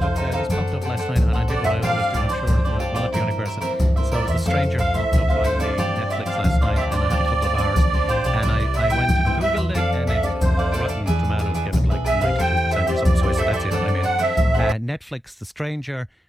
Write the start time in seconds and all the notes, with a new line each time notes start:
Already playing: F2 C3 C5
0.01 C4 D#4 A4 C5 F5, pandeiro, maracas
0.16 D#4 A4 C5 F5, pandeiro, maracas
0.31 C4 D4 D#4 A4 C5 F5, pandeiro, maracas
0.49 F#2 F#3 D4 A4 C5 F#5, pandeiro, maracas, surdo
0.67 pandeiro, maracas
0.81 C4 D4 A4 C5, pandeiro, maracas
0.86 F#5
0.97 D4 A4 C5 F#5, pandeiro, maracas
1.15 A1 F#3, pandeiro, maracas, surdo
1.32 C4 D4 A4 C5 F#5, pandeiro, maracas
1.48 D4 A4 C5 D5 F#5, pandeiro
1.62 F#2 F3 C4 D4 A4 C5 E5 F#5, pandeiro, maracas
1.81 G2 F4 G4 C5 D5 F5, pandeiro, maracas, surdo
1.99 pandeiro, maracas
2.13 F3 C4 D4 F4 G4 C5 D5, pandeiro, maracas, surdo
2.29 G4 C5 D5, pandeiro, maracas
2.47 G2 D3, pandeiro, maracas, surdo
2.65 F3 C4 D4 G4 C5 D5, pandeiro, maracas
2.79 F4 G4 C5 D5, pandeiro
2.95 E3 A#3 C4 F4 G4 C5 D5, pandeiro, maracas
3.12 G2 E4 A#4 C5 E5, pandeiro, maracas, surdo
3.31 pandeiro, maracas
3.45 E4 A#4 C5 E5, pandeiro
3.60 E3 A#3 C4 E4 A#4 C5 E5, pandeiro, maracas
3.79 G2, pandeiro, maracas, surdo
3.96 E3 A#3 C4 A#4 C5 E5, pandeiro, maracas
4.12 E4 A#4 C5 D5 E5, pandeiro
4.27 E2 A#4 C5 E5, pandeiro, maracas
4.45 F2 E3 A3 C4 A4 C5 F5, pandeiro, maracas, surdo
4.63 pandeiro, maracas
4.78 E4 A4 C5 F5, pandeiro, maracas, surdo
4.93 E3 A3 C4 A4 C5 E5, pandeiro, maracas
5.11 D2 C3, pandeiro, maracas, surdo
5.29 E3 A3 C4 A4 C5 F5, pandeiro, maracas
5.44 E4 A4 C5 F5, pandeiro, maracas
5.59 F3 C4 D4 E4 A4 C5 D5 F5, pandeiro, maracas
5.78 G2 F4 G4 C5 D5, pandeiro, maracas, surdo
5.96 pandeiro, maracas
6.10 F4 G4 C5 D5 E5, pandeiro, maracas
6.25 F3 C4 D4 F4 G4 C5 D5 F5, pandeiro, maracas
6.44 D2 D3, pandeiro, maracas, surdo
6.61 F3 C4 D4 G4 C5 D5, pandeiro, maracas
6.76 F4 G4 C5 D5 E5, pandeiro
6.92 D2 F3 C4 D4 G4 C5 D5, pandeiro, maracas
7.10 D2 G2 F3 C4 D4 F4 G4 C5 D5, pandeiro, maracas, surdo
7.27 pandeiro, maracas
7.42 F4 G4 C5 D5, pandeiro, maracas
7.57 F3 C4 D4 G4 C5 D5, pandeiro, maracas
7.76 D2 D3, pandeiro, maracas, surdo
7.93 F3 C4 D4 G4 C5 D5, pandeiro, maracas
8.08 A1 F4 G4 C5 D5, pandeiro, maracas
8.24 B1 F4 G4 C5 D5, pandeiro, maracas
8.42 C2 C3 G3 E4 B4 C5 E5, pandeiro, maracas, surdo
8.60 pandeiro, maracas
8.74 E4 B4 C5 E5, pandeiro, maracas
8.89 G3 B3 E4 B4 C5 E5 G5, pandeiro, maracas
9.08 G2, pandeiro, maracas, surdo
9.25 G3 B3 E4 B4 C5 E5, pandeiro, maracas
9.40 E4 B4 C5 E5, pandeiro
9.56 E2 B4 C5 E5, pandeiro, maracas
9.74 F2 F3 C4 D4 A4 D5 F5, pandeiro, maracas, surdo
9.92 pandeiro, maracas
10.07 D4 A4 D5 E5 F5, pandeiro, surdo
10.22 C4 D4 A4 D5 F5, pandeiro, maracas
10.41 F2 C3 C5, pandeiro, maracas, surdo
10.57 A4 D5 F5, pandeiro, maracas
10.72 C4 D4 A4 D5 F5, pandeiro, maracas
10.89 D4 A4 D5 F5, pandeiro, maracas
11.06 E2 E3 B3 D4 G#4 B4 E5, pandeiro, maracas, surdo
11.24 pandeiro, maracas
11.38 B3 D4 G#4 B4 E5, pandeiro, maracas
11.54 D4 G#4 B4 E5, pandeiro, maracas
11.73 B1 B2, pandeiro, maracas, surdo
11.90 B3 D4 G#4 B4 E5, pandeiro, maracas
12.04 D4 G#4 B4 E5, pandeiro, maracas
12.20 B1 C4 G4 G#4 B4 E5 F5, pandeiro, maracas
12.39 E2 E3 A4 C5 E5 G5, pandeiro, maracas, surdo
12.57 pandeiro, maracas
12.71 A4 C5 E5 G5, pandeiro, maracas
12.87 B3 C4 G4 C5 D5 E5 G5, pandeiro, maracas
12.96 E5
13.04 F2 E3 D5, pandeiro, maracas, surdo
13.21 B3 C4 G4 C5 E5 G5, pandeiro, maracas
13.37 A4 C5 E5 G5, pandeiro, maracas
13.52 A4 C5 D5 E5 G5, pandeiro, maracas
13.71 F#2 F#3 C4 D4 A4 C5 F#5, pandeiro, maracas, surdo
13.88 pandeiro, maracas
14.02 D4 A4 C5 F#5, pandeiro, maracas
14.18 C4 D4 A4 C5 E5 F#5, pandeiro, maracas
14.37 A1 F#3, pandeiro, maracas, surdo
14.54 C4 D4 A4 C5 F#5, pandeiro, maracas
14.69 D4, pandeiro